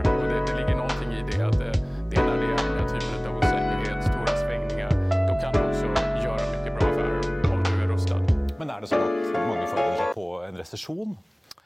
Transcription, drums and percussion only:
0.05 kick, closed hi-hat
0.47 closed hi-hat
0.68 kick
0.89 clap, closed hi-hat
1.31 closed hi-hat
1.53 kick, closed hi-hat
1.74 kick, closed hi-hat
2.16 kick, closed hi-hat
2.58 clap, closed hi-hat
2.79 kick
3.01 open hi-hat
3.43 kick, closed hi-hat
3.85 closed hi-hat
4.06 kick
4.27 clap, closed hi-hat
4.70 closed hi-hat
4.90 kick, closed hi-hat
5.12 closed hi-hat
5.54 kick, closed hi-hat
5.96 clap, closed hi-hat
6.38 open hi-hat
6.80 kick, closed hi-hat
7.23 closed hi-hat
7.44 kick, cross-stick
7.65 clap, closed hi-hat
8.07 closed hi-hat, open hi-hat
8.28 kick, closed hi-hat

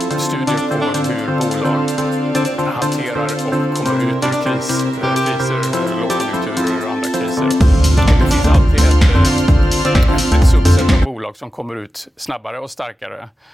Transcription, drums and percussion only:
0.01 closed hi-hat, shaker
0.11 closed hi-hat, shaker
0.25 shaker
0.47 closed hi-hat, shaker
0.57 closed hi-hat, shaker
0.71 shaker
0.94 closed hi-hat, shaker
1.04 closed hi-hat, shaker
1.18 shaker
1.41 closed hi-hat, shaker
1.51 closed hi-hat, shaker
1.65 shaker
1.88 closed hi-hat, shaker
1.98 closed hi-hat, shaker
2.12 shaker
2.35 closed hi-hat, shaker
2.45 closed hi-hat, shaker
2.59 shaker
2.82 closed hi-hat, shaker
2.92 closed hi-hat, shaker
3.06 shaker
3.29 closed hi-hat, shaker
3.39 closed hi-hat, shaker
3.53 shaker
3.76 closed hi-hat, shaker
3.86 closed hi-hat, shaker
4.00 shaker
4.22 closed hi-hat, shaker
4.32 closed hi-hat, shaker
4.46 shaker
4.69 closed hi-hat, shaker
4.79 closed hi-hat, shaker
4.93 shaker
5.16 closed hi-hat, shaker
5.26 closed hi-hat, shaker
5.40 shaker
5.63 closed hi-hat, shaker
5.73 closed hi-hat, shaker
5.87 shaker
6.10 closed hi-hat, shaker
6.20 closed hi-hat, shaker
6.34 shaker
6.57 closed hi-hat, shaker
6.67 closed hi-hat, shaker
6.81 shaker
7.04 closed hi-hat, shaker
7.14 closed hi-hat, shaker
7.28 shaker
7.51 closed hi-hat, shaker
7.61 kick, closed hi-hat, crash, shaker
7.75 shaker
7.84 open hi-hat, shaker
7.97 kick, closed hi-hat, shaker
8.07 kick, snare, closed hi-hat, shaker
8.21 shaker
8.31 open hi-hat, shaker
8.44 closed hi-hat, shaker
8.54 kick, closed hi-hat, shaker
8.68 shaker
8.78 open hi-hat, shaker
8.91 closed hi-hat, shaker
9.01 kick, snare, open hi-hat, shaker
9.15 shaker
9.25 open hi-hat, shaker
9.38 closed hi-hat, shaker
9.48 kick, closed hi-hat, shaker
9.62 shaker
9.72 open hi-hat, shaker
9.85 closed hi-hat, shaker
9.95 kick, snare, closed hi-hat, shaker
10.09 shaker
10.18 open hi-hat, shaker
10.32 closed hi-hat, shaker
10.42 kick, closed hi-hat, shaker
10.56 shaker
10.65 open hi-hat, shaker
10.79 snare, closed hi-hat, shaker
10.89 kick, snare, closed hi-hat, shaker
11.03 shaker

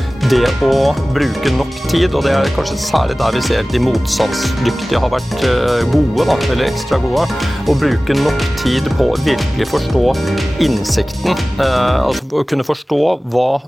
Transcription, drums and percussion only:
0.10 closed hi-hat, high conga, shaker
0.22 clap, open hi-hat
0.35 cross-stick, closed hi-hat, shaker
0.47 kick, clap, closed hi-hat
0.59 closed hi-hat, low conga, shaker
0.72 open hi-hat, high conga
0.85 cross-stick, closed hi-hat, shaker
0.97 kick, closed hi-hat
1.10 closed hi-hat, shaker
1.22 open hi-hat
1.34 cross-stick, closed hi-hat, high conga, shaker
1.46 kick, clap, closed hi-hat
1.60 closed hi-hat, shaker
1.72 open hi-hat
1.85 closed hi-hat, shaker
1.96 kick, closed hi-hat
2.08 closed hi-hat, high conga, shaker
2.21 open hi-hat
2.33 cross-stick, closed hi-hat, shaker
2.45 kick, clap, closed hi-hat
2.58 closed hi-hat, low conga, shaker
2.70 open hi-hat, high conga
2.83 cross-stick, closed hi-hat, shaker
2.95 kick, closed hi-hat
3.08 closed hi-hat, shaker
3.20 open hi-hat
3.32 cross-stick, closed hi-hat, high conga, shaker
3.44 kick, clap, closed hi-hat, shaker
3.57 closed hi-hat, shaker
3.70 kick, open hi-hat
3.83 closed hi-hat
3.95 kick, closed hi-hat
4.07 closed hi-hat, high conga, shaker
4.19 clap, open hi-hat
4.32 cross-stick, closed hi-hat, shaker
4.44 kick, clap, closed hi-hat
4.57 snare, closed hi-hat, low conga, shaker
4.69 open hi-hat, high conga
4.81 snare, closed hi-hat, shaker
4.94 kick, closed hi-hat, shaker
5.19 open hi-hat, shaker
5.31 cross-stick, closed hi-hat, high conga, shaker
5.43 kick, clap, closed hi-hat, shaker
5.67 open hi-hat, shaker
5.81 closed hi-hat, shaker
5.93 kick, closed hi-hat, shaker
6.05 high conga
6.18 open hi-hat, shaker
6.30 cross-stick, closed hi-hat, shaker
6.42 kick, clap, closed hi-hat, shaker
6.55 low conga
6.67 open hi-hat, high conga, shaker
6.80 cross-stick, closed hi-hat, shaker
6.92 kick, closed hi-hat, shaker
7.16 open hi-hat, shaker
7.30 cross-stick, closed hi-hat, high conga, shaker
7.41 kick, clap, closed hi-hat, shaker
7.66 kick, open hi-hat, shaker
7.79 closed hi-hat, shaker
7.91 kick, closed hi-hat, shaker
8.04 high conga
8.16 clap, open hi-hat, shaker
8.29 cross-stick, closed hi-hat, shaker
8.41 kick, clap, closed hi-hat
8.53 low conga
8.65 open hi-hat, high conga, shaker
8.78 cross-stick, closed hi-hat, shaker
8.90 kick, closed hi-hat, shaker
9.15 open hi-hat, shaker
9.27 cross-stick, closed hi-hat, high conga, shaker
9.40 kick, clap, closed hi-hat, shaker
9.64 open hi-hat, shaker
9.77 closed hi-hat, shaker
9.89 kick, closed hi-hat, shaker
10.02 high conga
10.14 open hi-hat, shaker
10.26 cross-stick, closed hi-hat, shaker
10.39 kick, clap, closed hi-hat, shaker
10.52 low conga
10.64 open hi-hat, high conga, shaker
10.77 cross-stick, closed hi-hat, shaker
10.88 kick, closed hi-hat, shaker
11.14 open hi-hat, shaker
11.26 cross-stick, closed hi-hat, high conga, shaker
11.38 kick, clap, closed hi-hat, shaker
11.63 kick, open hi-hat, shaker
11.76 closed hi-hat, shaker
11.87 kick, closed hi-hat, shaker
12.01 high conga
12.12 clap, open hi-hat, shaker

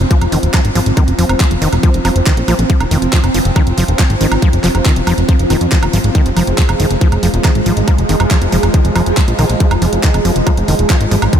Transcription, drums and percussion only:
0.11 kick, closed hi-hat
0.21 closed hi-hat, high woodblock
0.32 open hi-hat
0.43 closed hi-hat
0.54 kick, clap, closed hi-hat, high woodblock
0.65 closed hi-hat
0.75 open hi-hat
0.86 closed hi-hat
0.97 kick, closed hi-hat, high woodblock
1.08 closed hi-hat
1.19 open hi-hat
1.29 closed hi-hat, high woodblock
1.40 kick, clap, closed hi-hat
1.51 closed hi-hat
1.62 open hi-hat
1.73 closed hi-hat, high woodblock
1.83 kick, closed hi-hat
1.94 closed hi-hat
2.05 open hi-hat, high woodblock
2.16 closed hi-hat
2.27 kick, clap, closed hi-hat
2.37 closed hi-hat
2.48 open hi-hat, high woodblock
2.59 closed hi-hat
2.70 kick, closed hi-hat
2.80 closed hi-hat, high woodblock
2.91 open hi-hat
3.02 closed hi-hat
3.13 kick, clap, closed hi-hat
3.24 closed hi-hat, high woodblock
3.34 open hi-hat
3.45 closed hi-hat
3.56 kick, closed hi-hat, high woodblock
3.67 closed hi-hat
3.78 open hi-hat
3.88 closed hi-hat
3.99 kick, clap, closed hi-hat, high woodblock
4.10 closed hi-hat
4.21 open hi-hat
4.32 closed hi-hat, high woodblock
4.42 kick, closed hi-hat
4.53 closed hi-hat
4.64 clap, open hi-hat
4.75 closed hi-hat, high woodblock
4.85 kick, clap, closed hi-hat
4.96 closed hi-hat
5.07 open hi-hat, high woodblock
5.18 closed hi-hat
5.29 kick, closed hi-hat
5.39 closed hi-hat
5.50 open hi-hat, high woodblock
5.61 closed hi-hat
5.72 kick, clap, closed hi-hat
5.83 closed hi-hat, high woodblock
5.93 open hi-hat
6.04 closed hi-hat
6.15 kick, closed hi-hat
6.26 closed hi-hat
6.37 open hi-hat, high woodblock
6.47 closed hi-hat
6.58 kick, clap, closed hi-hat
6.69 closed hi-hat, high woodblock
6.80 open hi-hat
6.91 closed hi-hat
7.01 kick, closed hi-hat
7.12 closed hi-hat, high woodblock
7.23 open hi-hat
7.34 closed hi-hat
7.44 kick, clap, closed hi-hat, high woodblock
7.55 closed hi-hat
7.66 open hi-hat
7.77 closed hi-hat
7.88 kick, closed hi-hat, high woodblock
7.98 closed hi-hat
8.09 open hi-hat
8.20 closed hi-hat, high woodblock
8.31 kick, clap, closed hi-hat
8.42 closed hi-hat
8.52 open hi-hat
8.63 closed hi-hat, high woodblock
8.74 kick, closed hi-hat
8.85 closed hi-hat
8.96 open hi-hat, high woodblock
9.06 closed hi-hat
9.17 kick, clap, closed hi-hat
9.28 closed hi-hat
9.39 open hi-hat, high woodblock
9.50 closed hi-hat
9.60 kick, closed hi-hat
9.71 closed hi-hat, high woodblock
9.82 open hi-hat
9.93 closed hi-hat
10.03 kick, clap, closed hi-hat
10.14 closed hi-hat, high woodblock
10.25 open hi-hat
10.36 closed hi-hat
10.47 kick, closed hi-hat, high woodblock
10.57 closed hi-hat
10.68 open hi-hat
10.79 closed hi-hat
10.90 kick, clap, closed hi-hat, high woodblock
11.01 closed hi-hat
11.11 open hi-hat
11.22 closed hi-hat, high woodblock
11.33 kick, closed hi-hat

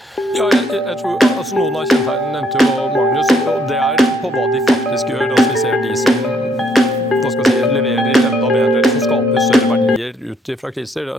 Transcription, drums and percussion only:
0.52 snare
1.22 snare
1.91 snare
2.60 snare
3.30 snare
3.99 snare
4.68 snare
5.38 snare
6.07 snare
6.77 snare
7.46 snare
8.15 snare
8.85 snare
9.54 snare

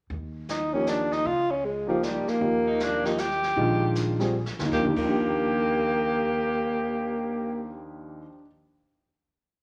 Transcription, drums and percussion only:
0.10 brush sweep, kick
0.49 snare, hi-hat pedal
0.87 snare, hi-hat pedal
1.12 snare
1.26 brush sweep, kick
2.03 snare, hi-hat pedal
2.27 snare
2.41 brush sweep, kick
2.80 snare, hi-hat pedal
3.05 snare
3.18 snare, hi-hat pedal
3.31 snare
3.43 snare
3.45 snare
3.57 brush sweep, kick
3.95 snare, hi-hat pedal
4.20 snare
4.46 snare
4.59 snare
4.72 kick, snare
4.97 kick, crash

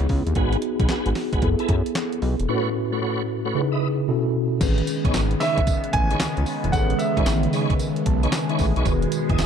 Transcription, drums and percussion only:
0.09 kick, open hi-hat
0.27 closed hi-hat
0.35 kick, closed hi-hat
0.53 closed hi-hat
0.62 closed hi-hat
0.80 kick, closed hi-hat
0.89 snare, clap, closed hi-hat
1.06 closed hi-hat
1.15 snare, open hi-hat
1.33 kick, closed hi-hat
1.42 kick, closed hi-hat
1.59 closed hi-hat
1.69 kick, closed hi-hat
1.86 closed hi-hat
1.95 snare, clap, closed hi-hat
2.12 closed hi-hat
2.22 open hi-hat
2.40 closed hi-hat
4.61 kick, closed hi-hat, crash, tambourine
4.78 closed hi-hat
4.87 closed hi-hat, tambourine
5.05 kick, closed hi-hat
5.14 snare, clap, closed hi-hat, tambourine
5.31 closed hi-hat
5.40 snare, open hi-hat, tambourine
5.58 kick, closed hi-hat
5.67 kick, closed hi-hat, tambourine
5.84 closed hi-hat
5.93 kick, closed hi-hat
6.11 closed hi-hat
6.20 snare, clap, closed hi-hat, tambourine
6.37 closed hi-hat
6.46 open hi-hat, tambourine
6.64 closed hi-hat
6.73 kick, closed hi-hat, tambourine
6.90 closed hi-hat
6.99 closed hi-hat, tambourine
7.17 kick, closed hi-hat
7.26 snare, clap, closed hi-hat, tambourine
7.43 closed hi-hat
7.53 open hi-hat, tambourine
7.70 kick, closed hi-hat
7.79 closed hi-hat, tambourine
7.96 closed hi-hat
8.06 kick, closed hi-hat
8.23 closed hi-hat
8.32 snare, clap, closed hi-hat, tambourine
8.49 closed hi-hat
8.59 kick, open hi-hat, tambourine
8.76 closed hi-hat
8.86 kick, closed hi-hat, tambourine
9.02 closed hi-hat
9.12 closed hi-hat, tambourine
9.29 kick, closed hi-hat
9.38 snare, clap, closed hi-hat, tambourine

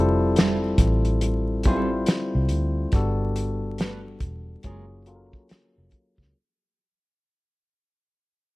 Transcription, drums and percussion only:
0.36 snare, closed hi-hat
0.78 kick, closed hi-hat
1.05 closed hi-hat
1.21 closed hi-hat
1.63 kick, closed hi-hat
2.06 snare, closed hi-hat
2.49 closed hi-hat
2.92 kick, closed hi-hat
3.36 closed hi-hat
3.78 snare, closed hi-hat
4.20 kick, closed hi-hat
4.63 kick, closed hi-hat
5.06 closed hi-hat
5.33 kick
5.49 snare, closed hi-hat
5.91 kick, closed hi-hat
6.18 kick, snare

